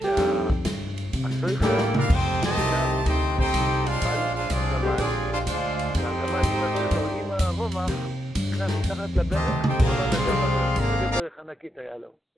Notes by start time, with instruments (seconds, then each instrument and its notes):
0.01 alto saxophone G4, muted upright bass stroke, ride
0.17 upright bass F2, saxophone section D#3 A3 D4 G4, upright piano G3 C4 D4 D#4 A4, kick, snare, ride
0.50 kick
0.65 upright bass G2, kick, snare, hi-hat pedal, ride
0.98 ride
1.13 upright bass C3, kick, ride
1.30 snare
1.47 snare
1.61 upright bass A2, saxophone section E3 D4 A4 A#4, upright piano G3 A#3 D4 E4 A4, trombone section A#3 E4 G4, trumpet section E4 A#4 D5 G5, snare, hi-hat pedal
1.78 snare
1.94 trumpet section D4 G4 A#4 F5, trombone section F4, mid tom
2.09 upright bass F2, trombone section C4 D#4 G4, trumpet section D#4 A4 C5 G5, kick, crash
2.43 trombone section C3 A3, trumpet section G4 C5 D#5 A5, snare, ride
2.57 upright bass C2, saxophone section D#3 A3 D#4 G4, hi-hat pedal
3.04 upright bass D2, trombone section C4 D#4 G4, trumpet section D#4 A4 C5 G5, kick, ride
3.36 trombone section C4 D#4 G4, trumpet section D#4 A4 C5 G5, kick
3.54 upright bass C2, kick, hi-hat pedal, ride
3.84 trombone section G#3 D4 F4, trumpet section D4 G#4 C5 F5, ride
4.02 upright bass A#1, kick, ride
4.33 trombone section G#3 D4 F4, trumpet section D4 G#4 C5 F5
4.49 upright bass C2, trombone section F3 G#3 D4, trumpet section C4 F4 G#4 D5, kick, hi-hat pedal, ride
4.82 saxophone section D3 G#3 C4 G4, trombone section F3 G#3 C4, trumpet section G#3 D4 F4 C5
4.96 upright bass A#1, trombone section F3 G#3 D4, trumpet section C4 F4 G#4 D5, kick, ride
5.30 trombone section G#3 D4 F4, trumpet section D4 G#4 C5 F5
5.45 upright bass D2, trombone section G#3 D4 F4, trumpet section D4 G#4 C5 F5, kick, hi-hat pedal, ride
5.79 ride
5.94 upright bass F2, trombone section C4 D#4 G4, trumpet section D#4 A4 C5 G5, kick, ride
6.28 ride
6.43 upright bass G#2, kick, hi-hat pedal, ride
6.74 saxophone section D#3 A3 G4 D5, ride
6.91 upright bass G2, kick, ride
7.39 upright bass F2, kick, hi-hat pedal, ride
7.72 ride
7.87 upright bass C3, saxophone section D#3 A#3 C4 G4, kick, ride
8.35 upright bass G2, kick, hi-hat pedal, ride
8.52 snare
8.68 saxophone section D#3 A3 D4 G4, snare, ride
8.83 upright bass F2, kick, ride
9.16 kick
9.31 upright bass D2, trombone section C3 D#3 A3, trumpet section G4 C5 D#5 A5, hi-hat pedal, high tom
9.48 mid tom
9.64 trombone section C4 D#4 G4, trumpet section D#4 A4 C5 G5, mid tom
9.79 upright bass A#1, saxophone section D3 G#3 C4 G4, trombone section D3 F3 A#3, trumpet section G#4 D5 F5 A#5, kick, crash
10.12 trombone section F3 G#3 C4, trumpet section G#4 D5 F5 C6, snare, ride
10.26 upright bass C2, saxophone section D3 G#3 C4 G4, hi-hat pedal
10.76 upright bass G#1, trombone section D3 F3 A#3, trumpet section G#4 D5 F5 A#5, kick, ride
11.08 trombone section D3 F3 A#3, trumpet section G#4 D5 F5 A#5